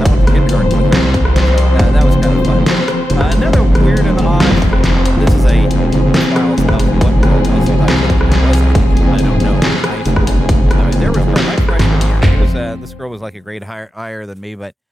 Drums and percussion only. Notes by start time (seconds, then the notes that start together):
0.05 kick, closed hi-hat
0.27 cross-stick, closed hi-hat
0.49 closed hi-hat
0.71 open hi-hat
0.92 cross-stick, snare, closed hi-hat
1.14 kick, closed hi-hat
1.25 cross-stick
1.36 snare, closed hi-hat
1.58 open hi-hat
1.79 kick, closed hi-hat
2.01 closed hi-hat
2.23 closed hi-hat
2.45 open hi-hat
2.66 snare, closed hi-hat
2.88 cross-stick, closed hi-hat
3.10 closed hi-hat
3.21 kick, cross-stick
3.32 open hi-hat
3.53 kick, closed hi-hat
3.75 cross-stick, closed hi-hat
3.97 closed hi-hat
4.19 open hi-hat
4.40 cross-stick, snare, closed hi-hat
4.62 kick, closed hi-hat
4.73 cross-stick
4.84 snare, closed hi-hat
5.05 open hi-hat
5.27 kick, closed hi-hat
5.49 closed hi-hat
5.71 closed hi-hat
5.92 open hi-hat
6.14 snare, closed hi-hat
6.36 cross-stick, closed hi-hat
6.58 closed hi-hat
6.69 kick, cross-stick
6.79 open hi-hat
7.01 kick, closed hi-hat
7.23 cross-stick, closed hi-hat
7.45 closed hi-hat
7.66 open hi-hat
7.88 cross-stick, snare, closed hi-hat
8.10 kick, closed hi-hat
8.21 cross-stick
8.32 snare, closed hi-hat
8.53 open hi-hat
8.75 kick, closed hi-hat
8.97 closed hi-hat
9.19 closed hi-hat
9.40 open hi-hat
9.62 snare, closed hi-hat
9.84 cross-stick, closed hi-hat
10.05 closed hi-hat
10.16 kick, cross-stick
10.27 open hi-hat
10.49 kick, closed hi-hat
10.71 cross-stick, closed hi-hat
10.92 closed hi-hat
11.14 open hi-hat
11.36 cross-stick, snare, closed hi-hat
11.58 kick, closed hi-hat
11.69 cross-stick
11.79 snare, closed hi-hat
12.01 open hi-hat
12.23 kick, clap, floor tom